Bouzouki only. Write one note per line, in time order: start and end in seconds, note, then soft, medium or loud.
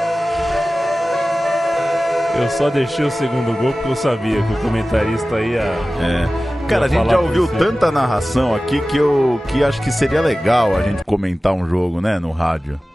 0.00 0.14 A2 medium
0.00 0.15 E3 medium
0.00 0.16 C#4 medium
0.00 0.16 E4 medium
0.15 0.46 A2 soft
0.15 0.48 E3 soft
0.15 0.48 C#4 medium
0.15 0.49 E4 medium
0.47 0.65 A2 medium
0.47 0.66 D3 medium
0.47 0.66 A3 medium
0.47 0.64 F#4 medium
0.65 0.79 D3 soft
0.65 0.80 A3 soft
0.65 0.79 F#4 soft
0.79 1.10 A2 medium
0.79 1.10 D3 medium
0.79 1.11 A3 medium
0.79 1.12 F#4 medium
1.11 1.42 A2 soft
1.11 1.43 D3 medium
1.11 1.44 A3 medium
1.11 1.44 F#4 medium
1.43 1.61 A2 soft
1.43 1.62 D3 medium
1.43 1.62 A3 medium
1.43 1.60 F#4 soft
1.61 1.75 D3 soft
1.61 1.76 A3 soft
1.61 1.75 F#4 soft
1.75 1.94 G#2 medium
1.75 1.94 D3 medium
1.75 1.94 B3 medium
1.75 1.92 E4 medium
1.93 2.07 D3 soft
1.93 2.08 B3 soft
1.93 2.07 E4 soft
2.07 2.38 G#2 medium
2.07 2.40 D3 medium
2.07 2.40 B3 medium
2.07 2.41 E4 medium
2.39 2.70 G#2 medium
2.39 2.71 D3 medium
2.39 2.71 B3 medium
2.39 2.73 E4 medium
2.71 2.89 G#2 soft
2.71 2.90 D3 medium
2.71 2.90 B3 soft
2.71 2.88 E4 medium
2.89 3.03 D3 soft
2.89 3.04 B3 soft
2.89 3.03 E4 soft
3.03 3.21 A2 medium
3.03 3.22 E3 medium
3.03 3.22 C#4 medium
3.03 3.20 E4 medium
3.21 3.34 E3 soft
3.21 3.36 C#4 soft
3.21 3.35 E4 soft
3.35 3.66 A2 medium
3.35 3.68 E3 soft
3.35 3.68 C#4 medium
3.35 3.69 E4 medium
3.67 3.97 A2 medium
3.67 4.00 E3 medium
3.67 4.00 C#4 medium
3.67 4.02 E4 medium
3.98 4.29 A2 medium
3.98 4.31 E3 medium
3.98 4.31 C#4 medium
3.98 4.32 E4 medium
4.30 4.49 A2 medium
4.30 4.50 E3 medium
4.30 4.49 C#4 medium
4.30 4.48 E4 medium
4.49 4.63 E3 soft
4.49 4.63 C#4 soft
4.49 4.63 E4 soft
4.62 4.93 A2 medium
4.62 4.94 E3 medium
4.62 4.95 C#4 medium
4.62 4.95 E4 medium
4.94 5.25 A2 medium
4.94 5.26 E3 medium
4.94 5.28 C#4 medium
4.94 5.28 E4 medium
5.27 5.59 A2 soft
5.27 5.59 E3 medium
5.27 5.60 C#4 medium
5.27 5.61 E4 medium
5.60 5.78 G#2 medium
5.60 5.79 E3 medium
5.60 5.78 B3 medium
5.60 5.77 E4 medium
5.78 5.92 E3 soft
5.78 5.93 B3 soft
5.78 5.92 E4 soft
5.92 6.24 G#2 medium
5.92 6.25 E3 medium
5.92 6.25 B3 medium
5.92 6.26 E4 medium
6.25 6.56 G#2 medium
6.25 6.57 E3 medium
6.25 6.57 B3 medium
6.25 6.58 E4 medium
6.57 6.75 G#2 soft
6.57 6.75 E3 soft
6.57 6.76 B3 soft
6.57 6.74 E4 medium
6.75 6.89 E3 soft
6.75 6.89 B3 soft
6.75 6.89 E4 soft
6.89 7.19 A2 medium
6.89 7.20 D3 medium
6.89 7.21 A3 medium
6.89 7.22 F#4 medium
7.20 7.51 A2 medium
7.20 7.52 D3 medium
7.20 7.53 A3 medium
7.20 7.53 F#4 medium
7.52 7.83 A2 medium
7.52 7.83 D3 medium
7.52 7.85 A3 medium
7.52 7.85 F#4 medium
7.84 8.02 A2 soft
7.84 8.03 D3 medium
7.84 8.03 A3 medium
7.84 8.01 F#4 medium
8.02 8.16 D3 soft
8.02 8.17 A3 soft
8.02 8.16 F#4 soft
8.16 8.35 G#2 medium
8.16 8.35 E3 medium
8.16 8.35 B3 medium
8.16 8.33 E4 medium
8.35 8.49 E3 soft
8.35 8.49 B3 soft
8.35 8.49 E4 soft
8.49 8.80 G#2 medium
8.49 8.81 E3 medium
8.49 8.82 B3 medium
8.49 8.82 E4 medium
8.81 9.12 G#2 medium
8.81 9.12 E3 medium
8.81 9.14 B3 medium
8.81 9.14 E4 medium
9.13 9.31 G#2 soft
9.13 9.32 E3 soft
9.13 9.32 B3 medium
9.13 9.31 E4 soft
9.32 9.45 E3 soft
9.32 9.46 B3 soft
9.32 9.45 E4 soft
9.45 9.63 A2 medium
9.45 9.64 E3 medium
9.45 9.64 C#4 medium
9.45 9.63 E4 medium
9.64 9.77 E3 soft
9.64 9.78 C#4 soft
9.64 9.77 E4 soft
9.78 10.08 A2 medium
9.78 10.09 E3 medium
9.78 10.09 C#4 medium
9.78 10.10 E4 medium
10.09 10.39 A2 medium
10.09 10.40 E3 medium
10.09 10.42 C#4 medium
10.09 10.42 E4 medium
10.40 10.59 A2 medium
10.40 10.60 E3 medium
10.40 10.60 C#4 medium
10.40 10.58 E4 medium
10.59 10.73 E3 soft
10.59 10.74 C#4 soft
10.59 10.73 E4 soft
10.73 10.91 A2 medium
10.73 10.92 D3 medium
10.73 10.92 A3 medium
10.73 10.90 F#4 medium
10.91 11.02 D3 soft
10.91 11.02 A3 soft
10.91 11.02 F#4 soft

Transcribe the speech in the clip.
Eu só deixei o segundo gol porque eu sabia que o comentarista ia. É. Cara, a gente já ouviu tanta narração aqui que eu que acho que seria legal a gente comentar um jogo, né, no rádio.